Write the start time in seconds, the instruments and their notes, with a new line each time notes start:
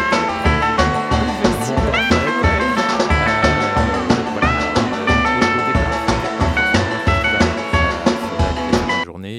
Already playing: steel-string acoustic guitar E2, clean electric guitar F#3 C5
0.11 upright bass D2, clean electric guitar A2 E3 A4, steel-string acoustic guitar E3 A3 C#4 E4, upright piano C#5 E5 B5, snare, ride
0.28 upright bass E2, clean electric guitar A2 E3 G4, steel-string acoustic guitar C#4 E4, upright piano C#5 E5 A5, ride
0.44 upright bass D2, clean electric guitar D3 A3 E4, steel-string acoustic guitar D3, upright piano D5 F#5 A5, kick, ride
0.61 clean electric guitar D3 A3 A4, upright piano D5 F#5 A5, ride
0.77 upright bass D2, steel-string acoustic guitar D3 A3 D4 F#4, clean electric guitar D3 B3 F#4, upright piano D5 F#5 A5, snare, ride
0.95 clean electric guitar D3 A3, upright piano D5 F#5 A5, ride
1.11 upright bass A2, steel-string acoustic guitar A2, clean electric guitar D3 B3, upright piano D5 F#5 A5, kick, snare, ride
1.27 clean electric guitar D3 B3, upright piano D5 F#5 A5, muted upright bass stroke, ride
1.44 upright bass G#1, steel-string acoustic guitar D3 A3 D4 F#4, clean electric guitar D3 A3, upright piano D5 F#5 A5, snare, ride
1.60 clean electric guitar D3 A3, steel-string acoustic guitar D4 F#4, upright piano D5 F#5 A5, muted upright bass stroke, ride
1.77 upright bass A1, clean electric guitar A2 E3, steel-string acoustic guitar A2, upright piano C#5 E5 A5, kick, ride
1.93 clean electric guitar A2 E3 G5, upright piano C#5 A5, muted upright bass stroke, ride
2.09 upright bass E2, clean electric guitar A2 F#3 E5, steel-string acoustic guitar E3 A3 C#4 E4, upright piano C#5 E5 A5, snare, ride
2.26 clean electric guitar A2 E3 C5, steel-string acoustic guitar C#4 E4, upright piano C#5 E5 A5, ride
2.42 upright bass E2, clean electric guitar A2 F#3 A4, steel-string acoustic guitar B2, upright piano C#5 E5 A5, kick, ride
2.59 clean electric guitar A2 F#3 C5, upright piano C#5 E5 A5, ride
2.76 upright bass D2, clean electric guitar A2 E3 A4, steel-string acoustic guitar C#3, upright piano C#5 E5 A5, snare
2.88 snare
2.93 upright bass C#2, clean electric guitar A2 E3 G4, upright piano C#5 E5 A5
2.99 snare
3.08 upright bass D2, clean electric guitar D3 A3 E4, steel-string acoustic guitar D3, upright piano D5 F#5 A5, kick, ride
3.25 clean electric guitar D3 A3 A4, upright piano D5 F#5 A5, snare, ride
3.42 upright bass D2, clean electric guitar D3 B3 A4, steel-string acoustic guitar D3 A3 D4 F#4, upright piano D5 F#5 A5, snare, ride
3.59 clean electric guitar D3 A3, steel-string acoustic guitar D4 F#4, upright piano D5 F#5 A5, snare, ride
3.75 upright bass A2, steel-string acoustic guitar A2, clean electric guitar D3 B3, upright piano D5 F#5 A5, kick, ride
3.92 clean electric guitar D3 B3, upright piano D5 F#5 A5, muted upright bass stroke, ride
4.09 upright bass B2, steel-string acoustic guitar D3 A3 D4 F#4, clean electric guitar D3 A3, upright piano D5 F#5 A5, snare, ride
4.25 clean electric guitar D3 A3, steel-string acoustic guitar D4 F#4, upright piano D5 F#5 A5, muted upright bass stroke, ride
4.42 upright bass B2, clean electric guitar D3 A3 E5, steel-string acoustic guitar D3, upright piano D5 F#5 A5, kick, ride
4.58 clean electric guitar D3 A3, upright piano D5 F#5 A5, muted upright bass stroke, snare, ride
4.74 upright bass A2, steel-string acoustic guitar D3 A3 D4 F#4, clean electric guitar D3 B3, upright piano D5 F#5 A5, snare, ride
4.89 clean electric guitar D3 A3 D5, upright piano D5 F#5 A5, muted upright bass stroke, snare, ride
5.07 upright bass A2, steel-string acoustic guitar C#3, clean electric guitar D3 B3 D5, upright piano D5 F#5 A5, kick, snare, ride
5.25 clean electric guitar D3 B3 A4, upright piano D5 F#5 A5, muted upright bass stroke, snare, ride
5.41 upright bass F#2, steel-string acoustic guitar G#2, clean electric guitar D3 A3 A4, upright piano D5 F#5 A5, snare, ride
5.58 upright bass G#1, clean electric guitar D3 A3, upright piano D5 F#5 A5, ride
5.74 upright bass A1, clean electric guitar A2 E3, steel-string acoustic guitar A2, upright piano C#5 E5 A5, kick, ride
5.91 clean electric guitar A2 E3, upright piano C#5 E5 G#5, muted upright bass stroke, snare, ride
6.07 upright bass A1, clean electric guitar A2 F#3, steel-string acoustic guitar E3 A3 C#4 E4, upright piano C#5 E5 A5, snare, ride
6.24 clean electric guitar A2 E3, steel-string acoustic guitar C#4 E4, upright piano C#5 E5 F#5, muted upright bass stroke, snare, ride
6.40 steel-string acoustic guitar E2, upright bass E2, clean electric guitar A2 F#3, upright piano C#5 E5 A5, kick, snare, ride
6.57 clean electric guitar A2 F#3 F#5, upright piano C#5 A5, muted upright bass stroke, ride
6.72 upright bass F#2, clean electric guitar A2 E3 A5, steel-string acoustic guitar E3 A3 C#4 E4, upright piano C#5 E5 A5, snare, ride
6.90 clean electric guitar A2 E3, steel-string acoustic guitar C#4 E4, upright piano C#5 E5 A5, muted upright bass stroke, ride
7.06 upright bass F#2, steel-string acoustic guitar A2, clean electric guitar A2 E3 E5, upright piano C#5 E5 A5, kick, ride
7.24 clean electric guitar A2 E3 F#5, upright piano C#5 E5 A5, muted upright bass stroke, ride
7.39 upright bass E2, clean electric guitar A2 F#3 E5, steel-string acoustic guitar E3 A3 C#4 E4, upright piano C#5 E5 A5, snare, ride
7.56 clean electric guitar A2 E3 C#5, steel-string acoustic guitar C#4 E4, upright piano C#5 E5 G#5, muted upright bass stroke, snare, ride
7.73 upright bass E2, steel-string acoustic guitar E2, clean electric guitar A2 F#3 C#5, upright piano C#5 E5 A5, kick, snare, ride
7.89 clean electric guitar A2 F#3, upright piano C#5 E5 A5, snare, ride
8.05 upright bass D2, clean electric guitar A2 E3, steel-string acoustic guitar E3 A3 C#4 E4, upright piano C#5 E5 A5, snare, ride
8.22 upright bass F#2, clean electric guitar A2 E3, upright piano C#5 E5 A5, ride
8.38 upright bass E1, clean electric guitar E2 B2, steel-string acoustic guitar E2, upright piano B4 E5 G#5, kick, ride
8.55 clean electric guitar E2 B2, upright piano B4 E5 G#5, muted upright bass stroke, ride
8.72 upright bass E1, clean electric guitar E2 C#3, steel-string acoustic guitar E3 G#3 B3 E4, upright piano B4 E5 G#5, snare, ride
8.88 clean electric guitar E2 B2 B5, steel-string acoustic guitar B3 E4, upright piano B4 E5 G#5, muted upright bass stroke, snare, ride